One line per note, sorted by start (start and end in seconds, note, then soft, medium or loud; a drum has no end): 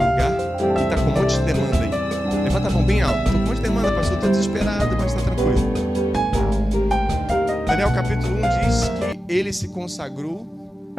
0.00 0.19 C2 medium
0.00 0.19 C3 medium
0.00 0.73 F5 loud
0.00 kick soft
0.00 closed hi-hat soft
0.18 0.93 F2 medium
0.18 0.95 F3 medium
0.18 1.71 A3 medium
0.18 0.45 A3 soft
0.18 0.45 E4 medium
0.18 1.71 G4 medium
0.18 0.45 G4 medium
0.18 4.75 E6 medium
0.18 kick medium
0.18 cross-stick medium
0.18 closed hi-hat medium
0.39 0.91 C5 medium
0.39 closed hi-hat soft
0.55 1.04 G5 soft
0.55 closed hi-hat soft
0.59 1.13 A3 medium
0.59 1.13 E4 medium
0.59 1.14 G4 medium
0.70 1.17 A5 soft
0.76 1.30 A4 medium
0.76 1.12 E5 loud
0.76 kick soft
0.76 closed hi-hat soft
0.96 1.15 C2 medium
0.96 1.72 C3 medium
0.96 kick medium
0.96 cross-stick medium
0.96 closed hi-hat medium
1.15 1.52 C2 medium
1.15 1.52 A3 medium
1.15 1.52 E4 medium
1.15 1.52 G4 medium
1.15 1.36 D5 medium
1.15 closed hi-hat soft
1.33 1.74 C5 medium
1.33 closed hi-hat soft
1.54 1.72 F2 medium
1.54 2.29 C4 medium
1.54 2.29 D4 medium
1.54 2.29 G#4 medium
1.54 kick soft
1.54 cross-stick medium
1.54 closed hi-hat soft
1.72 2.46 E2 loud
1.72 2.49 E3 medium
1.72 3.25 D4 medium
1.72 3.25 G#4 medium
1.72 3.25 C5 medium
1.72 1.93 E5 medium
1.72 kick medium
1.72 closed hi-hat medium
1.92 2.65 D5 medium
1.92 closed hi-hat soft
2.11 2.64 D5 medium
2.11 cross-stick medium
2.11 closed hi-hat soft
2.28 2.77 F#5 soft
2.28 kick soft
2.28 closed hi-hat soft
2.32 2.86 D4 medium
2.32 2.86 G#4 medium
2.50 2.68 B1 medium
2.50 kick medium
2.50 closed hi-hat medium
2.69 3.05 B1 medium
2.69 cross-stick medium
2.69 closed hi-hat soft
2.88 3.24 C4 medium
2.88 3.25 D4 medium
2.88 3.25 G#4 medium
2.88 closed hi-hat soft
3.07 3.25 A#1 medium
3.07 3.87 E5 loud
3.07 kick soft
3.07 closed hi-hat soft
3.26 3.99 A1 medium
3.26 4.03 A2 medium
3.26 3.63 G3 medium
3.26 4.79 C4 medium
3.26 3.63 C4 medium
3.26 3.63 E4 medium
3.26 4.79 G4 medium
3.26 4.79 A4 medium
3.26 kick medium
3.26 cross-stick medium
3.26 closed hi-hat medium
3.46 closed hi-hat soft
3.65 4.20 G3 medium
3.65 4.20 C4 medium
3.65 4.20 E4 medium
3.65 closed hi-hat soft
3.84 4.23 D5 loud
3.84 kick soft
3.84 closed hi-hat soft
4.03 4.21 E2 medium
4.03 4.78 E3 medium
4.03 kick medium
4.03 cross-stick medium
4.03 closed hi-hat medium
4.22 4.58 E2 medium
4.22 4.58 G3 medium
4.22 4.58 C4 medium
4.22 4.58 E4 medium
4.22 4.40 C5 medium
4.22 closed hi-hat soft
4.41 4.81 C5 medium
4.41 closed hi-hat soft
4.60 4.78 A1 medium
4.60 5.34 G#3 medium
4.60 5.34 C#4 medium
4.60 5.35 D#4 medium
4.60 kick soft
4.60 cross-stick medium
4.60 closed hi-hat soft
4.80 5.52 A#1 medium
4.80 5.55 A#2 medium
4.80 5.56 C#4 medium
4.80 5.57 G#4 medium
4.80 5.56 D#5 medium
4.80 5.00 D#5 medium
4.80 5.57 C6 medium
4.80 kick medium
4.80 closed hi-hat medium
4.99 5.73 C#5 medium
4.99 closed hi-hat soft
5.18 cross-stick medium
5.18 closed hi-hat soft
5.37 5.92 C#4 medium
5.37 5.92 G4 medium
5.37 5.92 B4 medium
5.37 kick soft
5.37 closed hi-hat soft
5.56 5.74 A1 medium
5.56 6.31 A3 medium
5.56 6.33 B3 medium
5.56 6.33 G4 medium
5.56 6.32 A4 medium
5.56 6.09 B4 soft
5.56 6.33 C#5 medium
5.56 kick medium
5.56 closed hi-hat medium
5.75 6.11 E2 medium
5.75 cross-stick medium
5.75 closed hi-hat soft
5.95 6.19 C#4 medium
5.95 6.20 G4 medium
5.95 6.20 B4 medium
5.95 closed hi-hat soft
6.13 6.31 G1 medium
6.13 6.93 G#5 loud
6.13 kick soft
6.13 closed hi-hat soft
6.33 7.05 G#1 loud
6.33 7.08 G#3 medium
6.33 7.85 A#3 medium
6.33 6.58 C4 medium
6.33 6.59 G4 medium
6.33 7.85 A#4 medium
6.33 6.58 A#4 medium
6.33 7.85 C5 medium
6.33 kick medium
6.33 cross-stick medium
6.33 closed hi-hat medium
6.52 closed hi-hat soft
6.71 7.10 C4 soft
6.71 7.11 G4 medium
6.71 7.11 A#4 medium
6.71 closed hi-hat soft
6.90 7.30 G5 loud
6.90 kick soft
6.90 closed hi-hat soft
7.09 7.27 D#2 medium
7.09 7.85 D#3 medium
7.09 kick medium
7.09 cross-stick medium
7.09 closed hi-hat medium
7.28 7.64 D#2 medium
7.28 7.65 C4 medium
7.28 7.65 G4 medium
7.28 7.65 A#4 medium
7.28 7.47 F5 medium
7.28 closed hi-hat soft
7.47 7.68 D#5 medium
7.47 closed hi-hat soft
7.67 7.85 G#1 medium
7.67 8.41 A3 medium
7.67 8.41 D4 medium
7.67 8.42 F#4 medium
7.67 8.47 F#5 loud
7.67 kick soft
7.67 cross-stick medium
7.67 closed hi-hat soft
7.82 8.59 B1 medium
7.82 8.61 A3 medium
7.82 9.12 D4 medium
7.82 8.60 F#4 medium
7.82 8.60 B4 medium
7.82 kick medium
7.82 closed hi-hat medium
7.87 8.61 B2 medium
8.05 closed hi-hat soft
8.24 cross-stick medium
8.24 closed hi-hat soft
8.43 8.98 D4 medium
8.43 8.98 G#4 medium
8.43 8.99 C5 medium
8.43 8.83 F5 loud
8.43 kick soft
8.43 closed hi-hat soft
8.61 8.81 A#1 medium
8.61 9.12 A#3 medium
8.61 9.12 G#4 medium
8.61 9.12 A#4 soft
8.61 9.12 C5 medium
8.61 kick medium
8.61 closed hi-hat medium
8.82 9.12 F2 loud
8.82 9.02 E5 medium
8.82 cross-stick medium
8.82 closed hi-hat soft
9.01 9.12 D4 medium
9.01 9.12 G#4 medium
9.01 9.12 C5 medium
9.01 9.12 D5 medium
9.01 closed hi-hat soft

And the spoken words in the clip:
lugar e está com um monte de demanda aí? Levanta a mão bem alto. Estou com um monte de demanda, pastor. Estou desesperado, mas está tranquilo. Daniel capítulo 1 diz que ele se consagrou